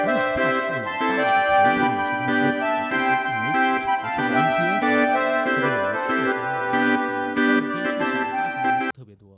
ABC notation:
X:1
M:4/4
L:1/8
Q:1/4=189
K:C
V:1 name="Accordion"
[ce]2 [ce]2 [ce] [ac']2 [dg]- | [dg]3 [gb] [gb]2 [dg]2 | [ea]2 [gc']2 [gc']4 | [gb] [fa] [gb] [eg]3 [dg]2 |
[ce]2 [ce] [Bd]2 [Ac]2 [GB]- | [GB]6 z2 | d2 a2 g2 g2 |]
V:2 name="Transistor combo organ"
z2 [CEG] z3 [CEA] z | z2 [B,DG] z3 [B,DG] z | z2 [CEG] z3 [CEG] z | z2 [B,DG] z3 [B,DA] z |
z2 [CEG] z3 [CEG] z | z2 [B,DG] z3 [B,DG] z | z [CEG] [CEG] z3 [CEG] [CEG] |]